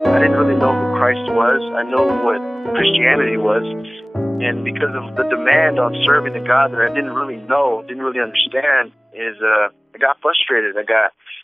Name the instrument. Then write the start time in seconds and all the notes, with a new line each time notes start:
upright piano
Already playing: D#5
0.05 G#2 F#3 B3 C#4 C#5
0.61 B3 B4
1.28 A#3 A#4
1.97 C#4 C#5
2.09 B3 B4
2.65 A#3 A#4
2.77 E3 G3 D4 G4
3.11 A3 A4
4.14 A2 G3 C#4
5.16 D#4 D#5
5.51 B2 C#4 D#4 A#4 C#5
6.06 B3 B4
6.74 A#3 A#4
6.86 D#4 D#5
7.55 C#4 C#5
8.22 A#2 G#3 C#4 E4 E5
9.26 D#4 D#5
9.60 D#3 G3 C#4